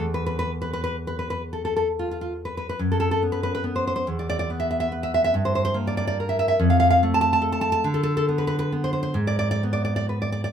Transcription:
nylon-string guitar
0.00 E2
0.14 B4
0.26 B4
0.39 B4
0.62 B4
0.73 B4
0.84 B4
1.07 B4
1.19 B4
1.30 B4
1.53 A4
1.65 A4
1.76 A4
1.99 F4
2.11 F4
2.21 F4
2.45 B4
2.57 B4
2.69 B4
2.79 F#2
2.92 A4
3.00 A4
3.11 A4
3.23 B3
3.32 B4
3.43 B4
3.55 B4
3.64 B3
3.76 C5
3.87 C5
3.96 C5
4.07 E2
4.19 D5
4.29 D5
4.39 D5
4.50 B3
4.60 E5
4.71 E5
4.80 E5
4.92 B4
5.03 E5
5.14 E5
5.24 E5
5.34 G2
5.45 C5
5.55 C5
5.65 C5
5.74 A#3
5.87 D5
5.97 D5
6.07 D5
6.20 A#4
6.29 E5
6.39 E5
6.48 E5
6.59 F2
6.70 F5
6.80 F5
6.90 F5
7.03 A3
7.14 A5
7.21 A5
7.33 A5
7.42 A4
7.52 A5
7.61 A5
7.72 A5
7.84 D3
7.94 A4
8.03 A4
8.17 A4
8.29 B3
8.38 B4
8.47 B4
8.59 B4
8.72 B3
8.84 C5
8.93 C5
9.03 C5
9.14 G#2
9.27 D5
9.39 D5
9.51 D5
9.63 B3
9.73 D5
9.85 D5
9.96 D5
10.09 B4
10.22 D5
10.32 D5
10.44 D5

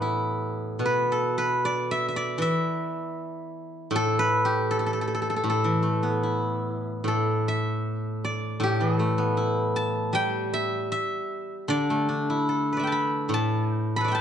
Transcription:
guzheng
Already playing: A2 E3 A3 B3 G4 A4 B4
0.02 E4
0.79 B2
0.86 B4
1.12 A4
1.38 B4
1.65 D5
1.91 E5
2.08 E5
2.16 D5
2.38 E3 E5
3.91 A2
3.96 A4
4.19 B4
4.45 G4
4.71 A4
4.79 A4
4.86 A4
4.93 A4
5.01 A4
5.08 A4
5.14 A4
5.22 A4
5.30 A4
5.36 A4
5.44 A2
5.50 A4
5.64 E3
5.83 A3
6.03 B3
6.23 E4
7.04 A2 A4
7.48 E5
8.24 D5
8.60 A2 G4
8.81 E3 G#4
8.96 A3 A4
9.18 B3
9.37 E4
9.76 A5
10.13 G3 G5
10.54 E5
10.92 E5
11.68 D3 D5
11.90 A3
12.09 D4
12.30 E4
12.49 A4
12.73 B4
12.77 D5 E5
12.83 G5 A5
12.92 B5
13.29 A2
13.34 A5
13.71 G5
13.96 A4 B5
14.01 B4 D5
14.08 E5 G5
14.15 A5

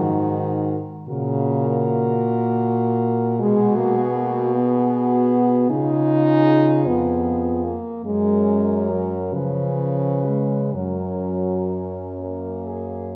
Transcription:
french horn
Already playing: G#2 D#3 F#4 A#4
1.08 A#2 C#3 F#4 A#4
3.39 B2 G#3 F#4 G#4
3.77 A#3
3.97 B3
4.16 A#3
4.54 B3 F#4 G#4
5.70 C#3 D#4 F4 G#4
6.87 F2 B3
7.65 A#3
8.05 F#2 G#3 C#4 A#4
8.90 F#3
9.33 C#3 F3 C#4 B4
10.26 G#3
10.74 F#2 F#3 C#4 A#4
12.19 A#3 A#4
12.68 G#4

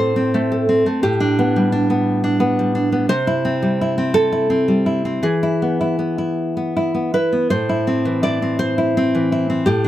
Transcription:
nylon-string guitar
Already playing: A2 A3 C4 A4 C5
0.16 C4
0.34 A3
0.52 A4
0.69 C4
0.86 A3
1.03 A2 G4
1.20 D4
1.39 B3
1.56 G3
1.72 D4
1.90 B3
2.24 D4
2.40 B3
2.59 G3
2.75 D4
2.92 B3
3.09 C3 C5
3.27 E4
3.45 C4
3.62 G3
3.81 E4
3.98 C4
4.14 A4
4.32 E4
4.50 C4
4.68 G3
4.86 E4
5.05 C4
5.23 E3 G#4
5.43 E4
5.62 B3
5.81 E4
5.99 B3
6.18 E4
6.57 B3
6.77 E4
6.94 B3
7.14 E4 B4
7.33 B3
7.50 A2 C5
7.69 E4
7.87 C4
8.05 E3
8.23 E4 D5
8.42 C4
8.59 C5
8.78 E4
8.97 C4
9.15 E3
9.32 E4
9.50 C4
9.66 A2 G4
9.84 D4

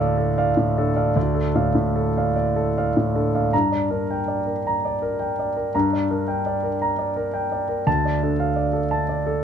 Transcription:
grand piano
Already playing: D2 A2 D4 A4 F5
0.00 D5
0.18 A4
0.38 D5 F5
0.57 A2
0.78 D4 A4
0.96 D5 F5
1.16 D2 D5
1.34 A4
1.55 A2 D5 F5
1.75 A2
1.96 A4
2.17 D5 F5
2.36 D5
2.56 A4
2.78 D5 F5
2.97 A2
3.15 D4 A4
3.35 D5 F5
3.53 G2 A#5
3.72 D5
3.90 D4 A#4
4.11 G5
4.28 D5
4.46 A#4
4.67 A#5
4.85 D5
5.02 A#4
5.19 G5
5.39 D5
5.56 A#4
5.75 G2 A#5
5.93 D5
6.11 D4 A#4
6.28 G5
6.46 D5
6.63 A#4
6.82 A#5
6.98 D5
7.16 A#4
7.34 G5
7.52 D5
7.68 A#4
7.87 D2 A5
8.05 D5
8.23 D4 A4
8.40 F5
8.56 D5
8.73 A4
8.91 A5
9.09 D5
9.27 A4

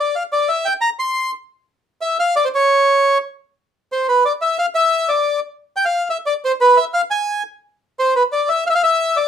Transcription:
bandoneon
0.00 D5
0.15 F5
0.32 D5
0.48 E5
0.65 G5
0.81 A#5
0.99 C6
2.01 E5
2.20 F5
2.36 D5
2.45 C5
2.55 C#5
3.92 C5
4.08 B4
4.25 D5
4.41 E5
4.59 F5
4.75 E5
5.09 D5
5.76 G5
5.85 F5
6.10 E5
6.26 D5
6.45 C5
6.61 B4
6.77 E5
6.94 F5
7.11 G#5
7.99 C5
8.16 B4
8.32 D5
8.49 E5
8.70 E5
8.75 F5
8.83 E5
9.16 D5

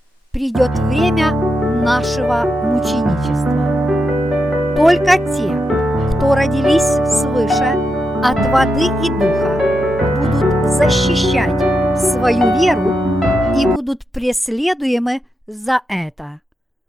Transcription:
grand piano
0.55 D2
0.74 A2
0.98 A3
1.20 D4
1.42 F#4
1.62 A4
1.82 D5
2.03 A4
2.23 D5
2.43 F#4
2.64 D4
2.85 A3
3.06 D2
3.25 D3
3.46 B3
3.66 D4
3.88 G4
4.08 B4
4.31 D5
4.52 B4
4.76 D5
5.00 G4
5.26 D4
5.49 B3
5.70 D2 A4
5.94 A2
6.19 A3
6.41 D4
6.64 F#4 D5
6.89 D4
7.12 A3
7.32 D4
7.50 A3 F#5
7.73 F#4
7.94 D4
8.15 A3
8.36 C#2 E5
8.58 C#3
8.81 A3
9.03 E4
9.21 G4 D5
9.42 A4
9.59 G4 C#5
9.83 A4
9.99 D2 B4
10.23 A2
10.41 F#3 A4
10.62 D4
10.82 B1 B4
11.04 F#2
11.23 F#3
11.44 D4
11.60 F#4 D5
11.82 D4
12.03 F#4
12.24 D4
12.41 F#4 F#5
12.65 D4
12.85 F#3
13.05 F#2
13.22 A#1 E5
13.46 A#2
13.64 F#3

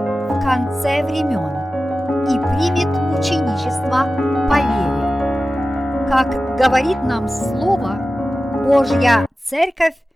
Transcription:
grand piano
Already playing: G#2 G#3 C4 G#4 C5 C#5 F5 G#5
0.06 C5
0.30 F#2 G#5
0.48 F#5
0.66 C#4 G#4
0.84 F#5
1.01 D#4 C#5
1.18 F#5
1.37 C#4 G#5
1.55 F#5
1.73 C4 C#5
1.91 F#5
2.08 C#4 G#4
2.27 F#5
2.43 F#2 G#5
2.59 F#5
2.77 C#3 G#4
2.94 F#5
3.13 D#3 C#5
3.29 F#5
3.47 C#4 G#5
3.65 F#5
3.83 C4 C#5
4.00 F#5
4.18 C#4 G#4
4.35 F#5
4.51 C#2 G#5
4.69 F5
4.85 C#4 G#4
5.03 F5
5.20 D#4 C#5
5.39 F5
5.57 C#4 F#5
5.76 F5
5.93 C4 C#5
6.12 F5
6.29 C#4 G#4
6.48 F5
6.66 C#2 G#5
6.86 F5
7.04 G#2 G#4
7.23 F5
7.41 A#2 C#5
7.60 F5
7.80 C#4 F#5
7.99 F5
8.18 C4 C#5
8.35 F5
8.54 C#4 G#4
8.73 F5
8.90 F#2 C#5

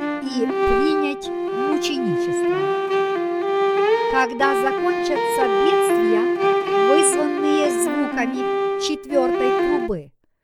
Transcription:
horsehead fiddle
0.00 D4
0.24 C4
0.50 G4
1.24 F4
1.48 G4
1.72 F4
1.96 F4
2.44 G4
2.90 G4
3.15 F4
3.42 G4
3.77 A#4
4.40 G4
4.71 G4
4.78 F4
5.15 A#4
5.41 G4
5.89 F4
6.38 G4
6.63 G4
7.12 F4
7.38 G4
7.63 F4
7.88 D4
8.11 C4
8.36 G4
9.11 F4
9.34 G4
9.58 F4
9.82 F4

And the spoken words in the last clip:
и принять мученичество. Когда закончатся бедствия, вызванные звуками четвертой трубы,